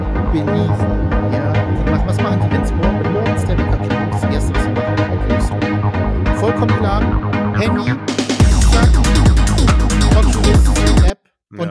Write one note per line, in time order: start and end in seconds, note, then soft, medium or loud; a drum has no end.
0.00 7.97 G#2 medium
0.00 7.97 D#3 medium
0.04 0.17 G#1 medium
0.15 0.24 G#2 loud
0.15 0.24 G#3 medium
0.15 0.24 B3 medium
0.15 0.24 D#4 medium
0.26 0.32 G#1 medium
0.37 0.45 G#2 medium
0.47 0.51 G#2 medium
0.47 0.62 G#3 loud
0.47 0.62 B3 medium
0.47 0.62 D#4 loud
0.58 0.67 G#2 medium
0.69 0.75 G#2 loud
0.79 0.88 F#2 medium
0.79 0.94 G#3 medium
0.79 0.94 B3 medium
0.79 0.94 D#4 medium
0.90 1.03 G#1 medium
1.01 1.10 G#2 loud
1.11 1.18 G#1 loud
1.11 1.26 G#3 medium
1.11 1.26 B3 medium
1.11 1.26 D#4 medium
1.22 1.31 G#2 medium
1.33 1.36 G#2 medium
1.33 1.52 G#3 medium
1.33 1.52 B3 medium
1.33 1.52 D#4 medium
1.44 1.53 G#2 medium
1.54 1.60 G#2 loud
1.54 1.63 G#3 loud
1.54 1.63 B3 medium
1.54 1.63 D#4 loud
1.65 1.74 F#2 medium
1.76 1.88 G#1 medium
1.87 1.95 G#2 loud
1.87 1.95 G#3 medium
1.87 1.95 B3 medium
1.87 1.95 D#4 loud
1.97 2.03 G#1 medium
2.08 2.17 G#2 medium
2.19 2.22 G#2 medium
2.19 2.33 G#3 loud
2.19 2.33 B3 medium
2.19 2.33 D#4 loud
2.29 2.38 G#2 medium
2.40 2.46 G#2 loud
2.51 2.60 F#2 medium
2.51 2.65 G#3 medium
2.51 2.65 B3 medium
2.51 2.65 D#4 medium
2.61 2.74 G#1 medium
2.72 2.81 G#2 loud
2.83 2.89 G#1 loud
2.83 2.97 G#3 medium
2.83 2.97 B3 medium
2.83 2.97 D#4 loud
2.94 3.02 G#2 medium
3.04 3.08 G#2 medium
3.04 3.23 G#3 medium
3.04 3.23 B3 medium
3.04 3.23 D#4 medium
3.15 3.24 G#2 medium
3.26 3.32 G#2 medium
3.26 3.35 G#3 loud
3.26 3.35 B3 medium
3.26 3.35 D#4 loud
3.37 3.45 F#2 medium
3.47 3.60 G#1 medium
3.58 3.67 G#2 loud
3.58 3.67 G#3 medium
3.58 3.67 B3 medium
3.58 3.67 D#4 medium
3.69 3.75 G#1 medium
3.80 3.88 G#2 medium
3.90 3.94 G#2 medium
3.90 4.05 G#3 medium
3.90 4.05 B3 medium
3.90 4.05 D#4 loud
4.01 4.10 G#2 medium
4.12 4.18 G#2 loud
4.22 4.31 F#2 medium
4.22 4.37 G#3 medium
4.22 4.37 B3 medium
4.22 4.37 D#4 medium
4.33 4.45 G#1 medium
4.44 4.52 G#2 loud
4.54 4.60 G#1 loud
4.54 4.69 G#3 medium
4.54 4.69 B3 medium
4.54 4.69 D#4 loud
4.65 4.74 G#2 medium
4.76 4.79 G#2 medium
4.76 4.95 G#3 medium
4.76 4.95 B3 medium
4.76 4.95 D#4 medium
4.87 4.95 G#2 medium
4.97 5.03 G#2 loud
4.97 5.06 G#3 medium
4.97 5.06 B3 medium
4.97 5.06 D#4 loud
5.08 5.17 F#2 medium
5.19 5.31 G#1 medium
5.29 5.38 G#2 loud
5.29 5.38 G#3 medium
5.29 5.38 B3 medium
5.29 5.38 D#4 medium
5.40 5.46 G#1 loud
5.51 5.59 G#2 medium
5.61 5.65 G#2 medium
5.61 5.76 G#3 medium
5.61 5.76 B3 medium
5.61 5.76 D#4 loud
5.72 5.81 G#2 medium
5.83 5.89 G#2 loud
5.94 6.02 F#2 medium
5.94 6.08 G#3 medium
5.94 6.08 B3 medium
5.94 6.08 D#4 medium
6.04 6.17 G#1 medium
6.15 6.24 G#2 loud
6.25 6.32 G#1 loud
6.25 6.40 G#3 medium
6.25 6.40 B3 medium
6.25 6.40 D#4 loud
6.37 6.45 G#2 medium
6.47 6.51 G#2 medium
6.47 6.66 G#3 medium
6.47 6.66 B3 medium
6.47 6.66 D#4 medium
6.58 6.67 G#2 medium
6.69 6.75 G#2 loud
6.69 6.78 G#3 loud
6.69 6.78 B3 medium
6.69 6.78 D#4 loud
6.80 6.88 F#2 medium
6.90 7.03 G#1 medium
7.01 7.10 G#2 loud
7.01 7.10 G#3 medium
7.01 7.10 B3 medium
7.01 7.10 D#4 medium
7.11 7.17 G#1 medium
7.23 7.31 G#2 medium
7.33 7.37 G#2 medium
7.33 7.47 G#3 loud
7.33 7.47 B3 medium
7.33 7.47 D#4 loud
7.44 7.52 G#2 medium
7.54 7.60 G#2 loud
7.65 7.74 F#2 medium
7.65 7.79 G#3 medium
7.65 7.79 B3 medium
7.65 7.79 D#4 medium
7.76 7.82 G#3 medium
7.87 7.92 B2 loud
8.08 snare medium
8.18 snare medium
8.29 snare medium
8.40 11.10 G#2 medium
8.40 8.46 G#2 loud
8.40 11.10 D#3 medium
8.40 8.49 G#3 loud
8.40 8.49 B3 medium
8.40 8.49 D#4 loud
8.40 kick loud
8.40 closed hi-hat loud
8.40 crash loud
8.40 tambourine medium
8.40 impact medium
8.51 8.60 F#2 medium
8.51 closed hi-hat medium
8.51 mid tom medium
8.51 tambourine soft
8.61 8.72 G#1 loud
8.61 8.74 G#1 medium
8.61 open hi-hat loud
8.61 ride medium
8.72 8.83 G#1 medium
8.72 8.81 G#2 loud
8.72 8.81 G#3 medium
8.72 8.81 B3 medium
8.72 8.81 D#4 medium
8.72 closed hi-hat medium
8.72 mid tom medium
8.72 tambourine medium
8.83 8.89 G#1 loud
8.83 kick loud
8.83 closed hi-hat medium
8.83 tambourine soft
8.94 9.02 G#2 medium
8.94 closed hi-hat medium
8.94 mid tom medium
8.94 tambourine soft
9.04 9.14 G#1 loud
9.04 9.08 G#2 medium
9.04 9.19 G#3 loud
9.04 9.19 B3 medium
9.04 9.19 D#4 loud
9.04 open hi-hat loud
9.04 ride medium
9.15 9.25 G#1 medium
9.15 9.24 G#2 medium
9.15 closed hi-hat medium
9.15 mid tom medium
9.15 tambourine medium
9.26 kick loud
9.26 closed hi-hat loud
9.26 tambourine medium
9.36 9.45 F#2 medium
9.36 9.51 G#3 medium
9.36 9.51 B3 medium
9.36 9.51 D#4 medium
9.36 closed hi-hat medium
9.36 mid tom medium
9.36 tambourine soft
9.47 9.57 G#1 loud
9.47 9.60 G#1 medium
9.47 open hi-hat loud
9.47 ride medium
9.58 9.68 G#1 medium
9.58 9.67 G#2 loud
9.58 closed hi-hat medium
9.58 mid tom medium
9.58 tambourine medium
9.68 9.75 G#1 loud
9.68 9.83 G#3 medium
9.68 9.83 B3 medium
9.68 9.83 D#4 loud
9.68 kick loud
9.68 clap loud
9.68 closed hi-hat loud
9.68 tambourine medium
9.79 9.88 G#2 medium
9.79 closed hi-hat medium
9.79 mid tom medium
9.79 tambourine soft
9.90 10.00 G#1 medium
9.90 9.94 G#2 medium
9.90 10.09 G#3 medium
9.90 10.09 B3 medium
9.90 10.09 D#4 medium
9.90 open hi-hat loud
9.90 ride medium
10.01 10.11 G#1 medium
10.01 10.10 G#2 medium
10.01 closed hi-hat medium
10.01 mid tom medium
10.01 tambourine medium
10.11 10.17 G#2 loud
10.11 10.21 G#3 loud
10.11 10.21 B3 medium
10.11 10.21 D#4 loud
10.11 kick loud
10.11 closed hi-hat loud
10.11 tambourine soft
10.22 10.31 F#2 medium
10.22 closed hi-hat medium
10.22 mid tom loud
10.22 tambourine soft
10.33 10.43 G#1 loud
10.33 10.45 G#1 medium
10.33 open hi-hat loud
10.33 ride medium
10.44 10.54 G#1 medium
10.44 10.52 G#2 loud
10.44 10.52 G#3 medium
10.44 10.52 B3 medium
10.44 10.52 D#4 loud
10.44 closed hi-hat medium
10.44 mid tom loud
10.44 tambourine medium
10.54 10.60 G#1 loud
10.54 kick loud
10.54 closed hi-hat loud
10.54 tambourine soft
10.65 10.74 G#2 medium
10.65 closed hi-hat medium
10.65 mid tom medium
10.65 tambourine soft
10.76 10.86 G#1 loud
10.76 10.79 G#2 medium
10.76 10.90 G#3 loud
10.76 10.90 B3 medium
10.76 10.90 D#4 loud
10.76 open hi-hat loud
10.76 ride medium
10.86 10.97 G#1 medium
10.86 10.95 G#2 medium
10.86 closed hi-hat medium
10.86 mid tom medium
10.86 tambourine medium
10.97 11.03 G#2 loud
10.97 kick loud
10.97 closed hi-hat loud
10.97 tambourine medium